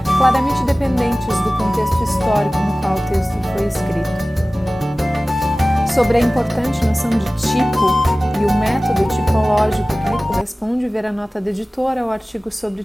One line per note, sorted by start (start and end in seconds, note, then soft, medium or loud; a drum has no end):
0.05 0.46 D2 medium
0.05 0.65 D3 medium
0.05 0.35 F#3 medium
0.05 0.35 C#4 soft
0.05 0.35 E4 medium
0.05 0.34 F#4 medium
0.05 0.35 A4 medium
0.05 0.35 C#5 medium
0.05 0.36 D5 medium
0.05 0.37 D6 loud
0.05 pandeiro medium
0.05 shaker medium
0.05 surdo medium
0.22 pandeiro soft
0.22 shaker soft
0.35 0.48 F#4 soft
0.35 0.49 A4 soft
0.35 0.49 C#5 soft
0.35 0.49 D5 medium
0.35 0.71 B5 medium
0.35 pandeiro medium
0.35 shaker medium
0.49 0.64 A1 medium
0.49 0.77 F#3 soft
0.49 0.77 C#4 medium
0.49 0.78 E4 medium
0.49 0.60 F#4 medium
0.49 0.60 A4 medium
0.49 0.61 C#5 medium
0.49 0.61 D5 medium
0.49 pandeiro medium
0.49 shaker medium
0.67 1.08 A1 medium
0.67 1.26 A2 medium
0.67 pandeiro medium
0.67 shaker medium
0.67 surdo medium
0.83 1.25 F#3 medium
0.83 1.25 C#4 medium
0.83 1.25 E4 medium
0.83 0.96 A4 soft
0.83 0.97 C#5 soft
0.83 0.97 D5 medium
0.83 pandeiro soft
0.83 shaker soft
0.97 1.12 F#4 medium
0.97 1.12 A4 medium
0.97 1.11 C#5 medium
0.97 1.10 D5 medium
0.97 1.31 A5 medium
0.97 pandeiro medium
0.97 shaker medium
1.11 1.26 A1 medium
1.11 1.28 A4 soft
1.11 1.28 C#5 soft
1.11 1.27 D5 soft
1.11 pandeiro medium
1.11 shaker medium
1.28 1.69 A1 medium
1.28 1.88 D3 soft
1.28 1.48 F#3 soft
1.28 1.48 C#4 soft
1.28 1.48 E4 medium
1.28 1.58 F#4 medium
1.28 1.58 A4 medium
1.28 1.59 C#5 medium
1.28 1.59 D5 medium
1.28 1.61 D6 medium
1.28 pandeiro medium
1.28 shaker medium
1.28 surdo medium
1.46 pandeiro soft
1.46 shaker soft
1.59 1.89 F#3 medium
1.59 1.89 C#4 medium
1.59 1.89 E4 medium
1.59 1.74 F#4 soft
1.59 1.74 A4 medium
1.59 1.73 C#5 soft
1.59 1.72 D5 medium
1.59 2.21 B5 loud
1.59 pandeiro medium
1.73 1.88 D2 medium
1.73 2.05 A4 soft
1.73 2.05 C#5 soft
1.73 2.04 D5 soft
1.73 pandeiro medium
1.73 shaker medium
1.91 2.31 A1 medium
1.91 2.50 A2 medium
1.91 pandeiro medium
1.91 shaker medium
1.91 surdo loud
2.06 2.48 F#3 medium
2.06 2.48 C#4 medium
2.06 2.49 E4 medium
2.06 2.19 A4 soft
2.06 2.20 C#5 soft
2.06 2.21 D5 soft
2.06 pandeiro soft
2.06 shaker soft
2.20 2.33 F#4 medium
2.20 2.34 A4 medium
2.20 2.34 C#5 medium
2.20 2.35 D5 medium
2.20 2.50 A5 medium
2.20 pandeiro medium
2.35 2.50 D3 medium
2.35 2.45 F#4 medium
2.35 2.45 A4 medium
2.35 2.46 C#5 medium
2.35 2.46 D5 medium
2.35 pandeiro medium
2.35 shaker medium
2.52 2.93 D2 medium
2.52 3.11 D3 soft
2.52 2.79 F#3 medium
2.52 2.79 C#4 soft
2.52 2.79 E4 medium
2.52 2.80 F#4 medium
2.52 2.81 A4 medium
2.52 2.81 C#5 medium
2.52 2.82 D5 medium
2.52 2.85 A5 medium
2.52 pandeiro medium
2.52 shaker medium
2.52 surdo medium
2.69 pandeiro soft
2.69 shaker soft
2.81 3.25 F#3 medium
2.81 3.25 C#4 medium
2.81 3.25 E4 medium
2.81 2.95 F#4 soft
2.81 2.95 A4 medium
2.81 2.96 C#5 soft
2.81 2.96 D5 soft
2.81 3.45 F#5 medium
2.81 pandeiro medium
2.96 3.11 A1 medium
2.96 3.07 F#4 medium
2.96 3.07 A4 medium
2.96 3.07 C#5 medium
2.96 3.07 D5 medium
2.96 pandeiro medium
2.96 shaker medium
3.14 3.54 A1 medium
3.14 3.73 A2 soft
3.14 pandeiro medium
3.14 shaker medium
3.14 surdo medium
3.29 3.72 F#3 medium
3.29 3.72 C#4 medium
3.29 3.72 E4 medium
3.29 3.42 A4 soft
3.29 3.43 C#5 soft
3.29 3.43 D5 soft
3.29 pandeiro soft
3.29 shaker soft
3.43 3.58 F#4 medium
3.43 3.58 A4 medium
3.43 3.57 C#5 medium
3.43 3.56 D5 medium
3.43 3.78 E5 medium
3.43 pandeiro medium
3.57 3.73 A1 medium
3.57 3.74 A4 soft
3.57 3.74 C#5 soft
3.57 3.73 D5 soft
3.57 pandeiro medium
3.57 shaker medium
3.75 4.15 A1 medium
3.75 4.35 D3 soft
3.75 4.02 F#3 soft
3.75 4.02 C#4 soft
3.75 4.03 E4 soft
3.75 4.03 F#4 medium
3.75 4.04 A4 medium
3.75 4.05 C#5 medium
3.75 4.68 D5 medium
3.75 4.05 D5 medium
3.75 pandeiro medium
3.75 shaker medium
3.75 surdo medium
3.91 pandeiro soft
3.91 shaker soft
4.05 4.48 F#3 medium
4.05 4.48 E4 medium
4.05 4.20 F#4 soft
4.05 4.19 A4 medium
4.05 4.19 C#5 medium
4.05 4.18 D5 medium
4.05 pandeiro medium
4.05 shaker medium
4.19 4.34 D2 medium
4.19 4.51 A4 soft
4.19 4.51 C#5 soft
4.19 4.50 D5 medium
4.19 pandeiro medium
4.19 shaker medium
4.36 4.76 A1 medium
4.36 4.96 A2 medium
4.36 pandeiro medium
4.36 shaker medium
4.36 surdo medium
4.53 4.94 F#3 medium
4.53 4.95 C#4 medium
4.53 4.95 E4 medium
4.53 4.66 A4 soft
4.53 4.66 C#5 soft
4.53 4.67 D5 soft
4.53 pandeiro soft
4.53 shaker soft
4.66 4.79 F#4 medium
4.66 4.80 A4 medium
4.66 4.80 C#5 medium
4.66 4.81 D5 medium
4.66 pandeiro medium
4.81 4.95 D3 medium
4.81 4.91 F#4 medium
4.81 4.91 A4 medium
4.81 4.92 C#5 medium
4.81 4.92 D5 medium
4.81 pandeiro soft
4.81 shaker medium
4.98 5.38 D2 loud
4.98 5.57 D3 medium
4.98 5.28 F3 medium
4.98 5.28 C4 medium
4.98 5.28 E4 medium
4.98 5.12 F4 soft
4.98 5.13 A4 soft
4.98 5.13 C5 medium
4.98 5.12 D5 medium
4.98 5.26 F5 medium
4.98 pandeiro medium
4.98 shaker medium
4.98 surdo medium
5.14 5.27 A4 soft
5.14 5.27 C5 medium
5.14 5.27 D5 medium
5.14 pandeiro soft
5.14 tamborim medium
5.14 shaker soft
5.27 5.57 A5 loud
5.27 muted cavaquinho stroke soft
5.27 pandeiro medium
5.27 shaker medium
5.41 5.57 D2 medium
5.41 5.70 F3 medium
5.41 5.70 C4 medium
5.41 5.70 E4 medium
5.41 5.58 A4 soft
5.41 5.58 C5 medium
5.41 5.57 D5 medium
5.41 pandeiro medium
5.41 shaker medium
5.59 5.99 D2 loud
5.59 6.19 A2 medium
5.59 5.74 F4 medium
5.59 5.74 A4 soft
5.59 5.75 C5 soft
5.59 5.74 D5 medium
5.59 5.90 G5 loud
5.59 pandeiro medium
5.59 tamborim medium
5.59 shaker medium
5.59 surdo loud
5.75 6.17 F3 medium
5.75 6.17 C4 medium
5.75 6.18 E4 medium
5.75 5.88 A4 medium
5.75 5.89 C5 medium
5.75 5.89 D5 medium
5.75 pandeiro soft
5.75 shaker soft
5.89 6.22 F5 medium
5.89 muted cavaquinho stroke soft
5.89 pandeiro medium
5.89 tamborim medium
6.03 6.18 A1 medium
6.03 6.20 A4 medium
6.03 6.19 C5 medium
6.03 6.19 D5 medium
6.03 pandeiro medium
6.03 shaker medium
6.20 6.60 A1 loud
6.20 6.80 D3 soft
6.20 6.50 F3 medium
6.20 6.51 C4 medium
6.20 6.51 E4 medium
6.20 6.35 F4 soft
6.20 6.36 A4 medium
6.20 6.36 C5 medium
6.20 6.38 D5 medium
6.20 6.36 D5 medium
6.20 pandeiro medium
6.20 tamborim medium
6.20 shaker medium
6.20 surdo medium
6.37 6.65 A4 medium
6.37 6.64 C5 medium
6.37 6.63 D5 medium
6.37 6.66 E5 medium
6.37 pandeiro soft
6.37 shaker soft
6.50 pandeiro medium
6.50 tamborim medium
6.64 6.79 D2 medium
6.64 7.08 F3 medium
6.64 7.08 C4 medium
6.64 6.96 A4 medium
6.64 6.96 C5 medium
6.64 6.95 D5 medium
6.64 7.12 F5 medium
6.64 pandeiro medium
6.64 shaker medium
6.82 7.22 D2 medium
6.82 7.42 A2 medium
6.82 pandeiro medium
6.82 shaker medium
6.82 surdo medium
6.98 7.10 A4 medium
6.98 7.11 C5 medium
6.98 7.11 D5 medium
6.98 pandeiro soft
6.98 shaker soft
7.11 7.31 F3 medium
7.11 7.31 C4 soft
7.11 7.31 E4 medium
7.11 7.26 F4 soft
7.11 7.26 A4 soft
7.11 7.25 C5 soft
7.11 7.24 D5 medium
7.11 pandeiro medium
7.11 tamborim medium
7.25 7.40 A1 medium
7.25 7.42 A4 medium
7.25 7.42 C5 medium
7.25 7.41 D5 medium
7.25 pandeiro medium
7.25 tamborim medium
7.25 shaker medium
7.43 7.83 D2 loud
7.43 8.02 D3 medium
7.43 7.53 A#3 medium
7.43 7.53 C4 medium
7.43 7.58 D4 soft
7.43 7.54 F#4 medium
7.43 7.58 A4 medium
7.43 7.59 C5 medium
7.43 7.58 F#5 medium
7.43 7.74 A5 loud
7.43 pandeiro medium
7.43 shaker medium
7.43 surdo medium
7.59 8.01 A#3 medium
7.59 8.01 C4 medium
7.59 8.01 F#4 medium
7.59 7.73 A4 soft
7.59 7.73 C5 medium
7.59 7.73 F#5 medium
7.59 pandeiro soft
7.59 tamborim medium
7.59 shaker soft
7.73 8.04 C6 loud
7.73 muted cavaquinho stroke soft
7.73 pandeiro medium
7.73 shaker medium
7.87 8.02 D2 medium
7.87 8.04 A4 medium
7.87 8.03 C5 medium
7.87 8.03 F#5 medium
7.87 pandeiro medium
7.87 shaker medium
8.05 8.45 D2 medium
8.05 8.14 A#3 medium
8.05 8.15 C4 soft
8.05 8.19 D4 medium
8.05 8.15 F#4 medium
8.05 8.20 A4 medium
8.05 8.20 C5 medium
8.05 8.20 F#5 medium
8.05 8.13 A#5 loud
8.05 pandeiro medium
8.05 tamborim medium
8.05 shaker medium
8.05 surdo medium
8.20 8.62 A#3 medium
8.20 8.62 C4 medium
8.20 8.62 F#4 medium
8.20 8.33 A4 medium
8.20 8.34 C5 medium
8.20 8.34 F#5 medium
8.20 pandeiro soft
8.20 shaker soft
8.34 8.69 A5 medium
8.34 muted cavaquinho stroke soft
8.34 pandeiro medium
8.34 tamborim medium
8.34 shaker medium
8.48 8.63 A1 medium
8.48 8.65 A4 medium
8.48 8.64 C5 medium
8.48 8.64 F#5 medium
8.48 pandeiro medium
8.48 shaker medium
8.66 9.06 A1 loud
8.66 9.25 D3 medium
8.66 8.85 A#3 medium
8.66 8.85 C4 medium
8.66 8.80 D4 medium
8.66 8.85 F#4 medium
8.66 8.81 A4 medium
8.66 8.81 C5 soft
8.66 8.82 F#5 medium
8.66 8.81 F#5 medium
8.66 pandeiro medium
8.66 tamborim medium
8.66 shaker medium
8.66 surdo medium
8.82 9.10 A4 medium
8.82 9.09 C5 medium
8.82 9.08 F#5 medium
8.82 9.07 G5 medium
8.82 pandeiro soft
8.82 shaker soft
8.96 9.53 A#3 medium
8.96 9.54 C4 medium
8.96 9.54 F#4 medium
8.96 pandeiro medium
8.96 tamborim medium
8.96 shaker medium
8.96 surdo medium
9.05 9.40 F#5 medium
9.05 9.12 A#5 medium
9.10 9.25 D2 medium
9.10 9.41 A4 medium
9.10 9.41 C5 medium
9.10 9.57 A5 medium
9.10 pandeiro medium
9.10 shaker medium
9.27 9.68 D2 medium
9.27 9.86 A2 medium
9.27 pandeiro medium
9.27 shaker medium
9.27 surdo loud
9.43 9.56 A4 medium
9.43 9.57 C5 medium
9.43 9.57 F#5 medium
9.43 pandeiro soft
9.43 shaker soft
9.57 9.78 A#3 soft
9.57 9.78 C4 soft
9.57 9.72 D4 soft
9.57 9.78 F#4 medium
9.57 9.72 A4 soft
9.57 9.71 C5 soft
9.57 9.70 F#5 medium
9.57 pandeiro medium
9.57 tamborim medium
9.71 9.86 G#1 medium
9.71 9.88 A4 medium
9.71 9.87 C5 medium
9.71 9.87 F#5 medium
9.71 pandeiro medium
9.71 tamborim medium
9.71 shaker medium
9.82 9.93 A5 medium
9.89 10.28 G1 loud
9.89 10.41 G2 medium
9.89 10.31 F3 medium
9.89 10.31 A#3 medium
9.89 10.31 C4 medium
9.89 10.03 G4 medium
9.89 10.03 A#4 medium
9.89 10.04 D5 medium
9.89 10.03 F5 medium
9.89 10.14 G5 medium
9.89 pandeiro medium
9.89 shaker medium
9.89 surdo medium
10.04 10.18 A#4 medium
10.04 10.18 D5 medium
10.04 10.18 F5 medium
10.04 pandeiro soft
10.04 tamborim medium
10.04 shaker soft
10.12 10.21 C6 medium
10.18 10.41 A#5 medium
10.18 muted cavaquinho stroke soft
10.18 pandeiro medium
10.32 10.41 G1 medium
10.32 10.41 F3 medium
10.32 10.41 A#3 medium
10.32 10.41 C4 medium
10.32 10.41 A#4 medium
10.32 10.41 D5 medium
10.32 10.41 F5 medium
10.32 pandeiro medium
10.32 shaker medium